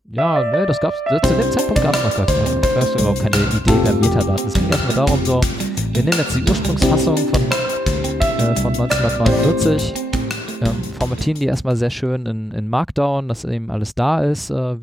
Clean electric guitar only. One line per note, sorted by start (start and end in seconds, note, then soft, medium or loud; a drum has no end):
1.24 1.37 C4 medium
1.41 muted clean electric guitar stroke soft
1.59 1.72 D4 medium
1.94 2.07 E4 medium
2.11 muted clean electric guitar stroke soft
2.46 2.59 C4 medium
2.64 muted clean electric guitar stroke soft
2.81 2.94 A3 medium
2.98 3.12 G3 medium
3.33 muted clean electric guitar stroke soft
3.68 3.82 A3 medium
3.86 3.99 A3 medium
4.21 muted clean electric guitar stroke soft
4.38 4.51 C4 medium
4.55 4.69 G3 medium
4.73 muted clean electric guitar stroke soft
4.90 5.04 A3 medium
5.08 5.21 C4 medium
5.60 5.74 G3 medium
5.78 muted clean electric guitar stroke soft
5.95 6.08 A3 medium
6.13 muted clean electric guitar stroke soft
6.47 6.61 A3 medium
6.65 6.78 G3 medium
6.82 6.96 C4 medium
7.00 muted clean electric guitar stroke soft
7.17 7.30 D4 medium
7.52 7.65 E4 medium
7.69 muted clean electric guitar stroke soft
8.04 8.18 C4 medium
8.21 muted clean electric guitar stroke soft
8.39 8.52 A3 medium
8.56 8.70 G3 medium
8.91 muted clean electric guitar stroke soft
9.26 9.40 A3 medium
9.43 9.57 A3 medium
9.78 muted clean electric guitar stroke soft
9.96 10.09 C4 medium
10.13 10.27 C4 medium
10.31 muted clean electric guitar stroke soft
10.48 10.62 A3 medium
10.65 10.79 G3 medium
11.18 11.31 A3 medium
11.35 muted clean electric guitar stroke soft
11.53 11.66 C4 medium
11.70 muted clean electric guitar stroke soft
12.05 12.19 A3 medium
12.22 12.35 G3 medium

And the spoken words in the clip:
Ja, ne, das gab's, das, zu dem Zeitpunkt gab es noch gar, äh, gab's überhaupt keine Idee der Metadaten. Es ging erstmal darum, so, wir nehmen jetzt die Ursprungsfassung von, äh, von 1949, ähm, formatieren die erstmal sehr schön in, in Markdown, dass eben alles da ist, äh,